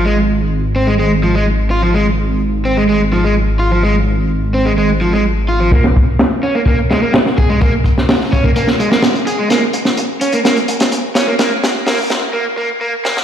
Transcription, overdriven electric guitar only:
\new Staff \with { instrumentName = "Overdriven electric guitar" } { \time 4/4 \key aes \mixolydian \tempo 4 = 127 aes16 r4 r16 c'16 aes16 aes16 r16 f16 aes16 r8 f'16 f16 | aes16 r4 r16 c'16 aes16 aes16 r16 f16 aes16 r8 f'16 f16 | aes16 r4 r16 c'16 aes16 aes16 r16 f16 aes16 r8 f'16 f16 | bes16 r4 r16 des'16 bes16 bes16 r16 aes16 bes16 r8 aes'16 aes16 |
bes16 r4 r16 des'16 bes16 bes16 r16 aes16 bes16 r8 aes'16 aes16 | bes16 r4 r16 des'16 bes16 bes16 r4 r16 des'16 bes16 | bes16 r8. bes16 r8. bes16 r16 bes16 r16 bes16 r16 bes16 r16 | }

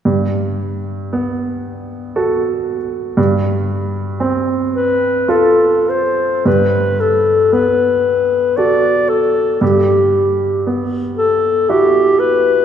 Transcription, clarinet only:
\new Staff \with { instrumentName = "Clarinet" } { \time 3/4 \key g \major \tempo 4 = 58 r2. | r4. b'8 a'8 c''8 | b'8 a'8 b'4 d''8 a'8 | g'4 r8 a'8 g'8 b'8 | }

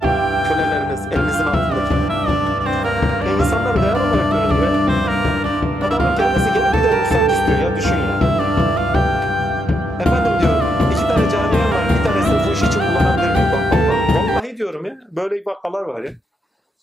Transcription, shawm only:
\new Staff \with { instrumentName = "Shawm" } { \time 6/8 \key g \dorian \tempo 4. = 108 g''2~ g''8 r8 | f''4 e''8 d''4 e''8 | d''8.~ d''32 d''32 c''8 bes'4 d''8 | f''4 e''8 d''4 e''8 |
d''4 c''8 bes'4 d''8 | r8 d''16 e''16 f''8 g''4. | a''4 a''8 g''4 r8 | f''4 e''8 d''4 f''8 |
g''2 r4 | f''4 e''8 d''4 e''8 | d''4 c''8 bes'4 d''8 | e''4 f''8 g''4 f''8 |
g''4 a''8 bes''4 g''8 | }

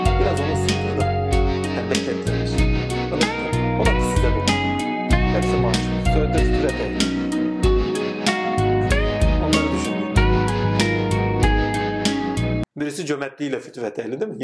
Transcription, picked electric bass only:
\new Staff \with { instrumentName = "Picked electric bass" } { \clef bass \time 4/4 \key b \lydian \tempo 4 = 95 fis,,8. fis,,8. fis,,2 ais,,8 | b,,4. b,,4 fis,,4 r8 | b,,8. b,,8. b,,2 fis,,8 | gis,,4. gis,,4 dis,4 r8 |
gis,,8. gis,,8. gis,,2 ais,,8 | }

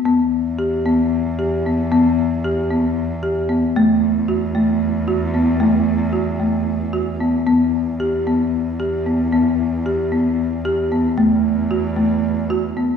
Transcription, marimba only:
\new Staff \with { instrumentName = "Marimba" } { \time 7/8 \key e \minor \tempo 4 = 114 b4 g'8 b4 g'8 b8 | b4 g'8 b4 g'8 b8 | a4 fis'8 a4 fis'8 b8 | a4 fis'8 a4 fis'8 b8 |
b4 g'8 b4 g'8 b8 | b4 g'8 b4 g'8 b8 | a4 fis'8 a4 fis'8 b8 | }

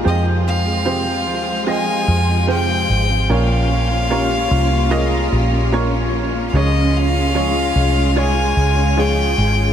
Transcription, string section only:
\new Staff \with { instrumentName = "String section" } { \time 4/4 \key f \minor \tempo 4 = 74 << { <aes f'>1 | <bes f'>1 | <aes f'>1 | } \\ { f1 | des'1~ | des'1 | } >> }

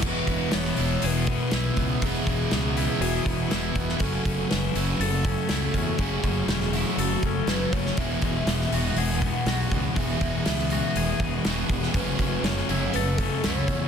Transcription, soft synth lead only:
\new Staff \with { instrumentName = "Soft synth lead" } { \time 4/4 \key e \major \tempo 4 = 121 b'4 cis''4 b'2 | gis'2 fis'4 b'8. r16 | a'4 b'4 a'2 | gis'2 fis'8 a'8 b'8 cis''8 |
e''2 fis''2 | e''4 e''8 e''2 r8 | b'4 cis''4 b'8 a'8 cis''4 | }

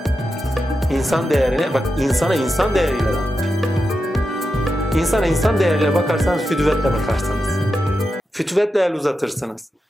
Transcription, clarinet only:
\new Staff \with { instrumentName = "Clarinet" } { \time 4/4 \key g \lydian \tempo 4 = 117 r1 | b'8 a'4 g'8 g'8 e'4 fis'8 | g'4 a'4 b'8 d''8 d''4 | b'8 a'4 g'8 g'4 a'8 b'8 | }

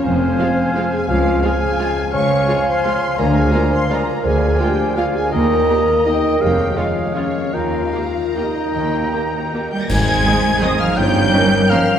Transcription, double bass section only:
\new Staff \with { instrumentName = "Double bass section" } { \clef bass \time 3/4 \key ees \mixolydian \tempo 4 = 165 f,,4 r2 | des,4 r2 | des,4 r2 | d,4 r2 |
d,4 r2 | ees,4 r2 | f,,4 r2 | ees,4 r2 |
ees,4 r2 | aes,,4 r2 | g,,4 r2 | }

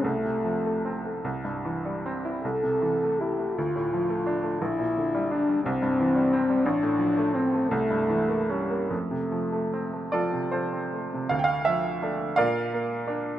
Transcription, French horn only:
\new Staff \with { instrumentName = "French horn" } { \time 6/8 \key f \major \tempo 4. = 54 a4. r4. | a'4 g'8 f'4. | e'4 d'8 c'4. | d'4 c'8 a4 g8 |
a4. r4. | \key d \minor r2. | }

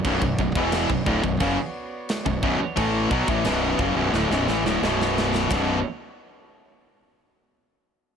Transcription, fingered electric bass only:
\new Staff \with { instrumentName = "Fingered electric bass" } { \clef bass \time 4/4 \key b \minor \tempo 4 = 88 b,,,16 b,,,16 b,,,16 e,,8 b,,,16 d,,16 b,,,16 fis,,16 r4 b,,,16 b,,,16 r16 | a,,8 b,,16 a,,16 b,,,8 fis,,16 b,,,16 d,,16 b,,,16 a,,16 d,,16 b,,,4 | b,,,8 r2. r8 | }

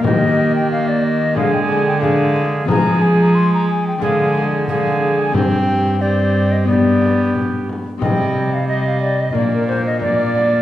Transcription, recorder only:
\new Staff \with { instrumentName = "Recorder" } { \time 4/4 \key g \phrygian \tempo 4 = 90 g'2 aes'4 aes'4 | aes'4. r8 aes'4 aes'4 | g'4 g'4 g'4. r8 | ees''4 ees''4 d''4 d''4 | }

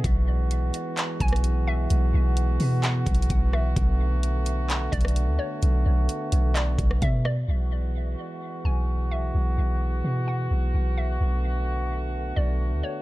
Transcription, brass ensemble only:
\new Staff \with { instrumentName = "Brass ensemble" } { \clef bass \time 4/4 \key e \mixolydian \tempo 4 = 129 << { <b fis'>1~ | <b fis'>1~ | <b fis'>1~ | <b fis'>1 |
<b fis'>1~ | <b fis'>1~ | <b fis'>1 | } \\ { <e gis>1~ | <e gis>1 | <d a>1~ | <d a>1 |
<e gis>1~ | <e gis>1 | <d a>1 | } >> }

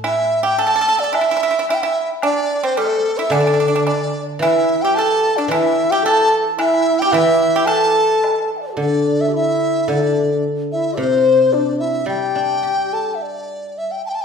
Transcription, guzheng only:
\new Staff \with { instrumentName = "Guzheng" } { \clef bass \time 2/4 \tempo 4 = 109 a,4 r4 | r2 | r2 | d2 |
e2 | e2~ | e4 e4~ | e2 |
d2 | d2 | c2 | g8 d'8 g'4~ |
g'4 r4 | }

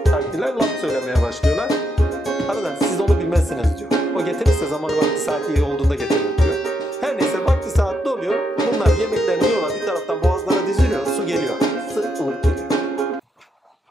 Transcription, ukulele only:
\new Staff \with { instrumentName = "Ukulele" } { \time 4/4 \key aes \major \tempo 4 = 109 <ees' g' aes' c''>8. <ees' g' c''>16 <ees' g' aes' c''>8 <ees' g' aes' c''>16 <ees' g' c''>8 <ees' g' c''>8. <ees' g' aes' c''>8 <des' f' aes' c''>16 <des' f' c''>16 | <des' f' aes' c''>8. <des' f' c''>16 <des' f' aes' c''>8 <des' f' aes' c''>8. <des' f' c''>8. <des' f' aes' c''>8 <des' f' aes' c''>16 <des' f' c''>16 | <ees' g' aes' c''>8. <ees' aes' c''>16 <ees' g' aes' c''>8 <ees' g' aes' c''>16 <ees' aes' c''>8 <ees' aes' c''>8. <ees' g' aes' c''>8 <ees' g' bes' des''>16 <ees' g' des''>16 | <ees' g' bes' des''>8. <ees' g' des''>16 <ees' g' bes' des''>8 <ees' g' bes' des''>8. <ees' g' des''>8 <ees' g' des''>16 <ees' g' bes' des''>8 <ees' g' bes' des''>16 <ees' g' des''>16 |
<ees' g' aes' c''>8 <ees' g' aes' c''>8 <ees' g' aes' c''>16 <ees' aes' c''>8 <ees' aes' c''>8 <ees' aes' c''>16 <ees' g' aes' c''>8 <ees' g' aes' c''>8 <des' f' aes' c''>16 <des' f' c''>16 | <des' f' aes' c''>8 <des' f' aes' c''>8 <des' f' aes' c''>16 <des' f' c''>8 <des' f' c''>8 <des' f' c''>16 <des' f' aes' c''>8 <des' f' aes' c''>8 <des' f' aes' c''>16 <des' f' c''>16 | }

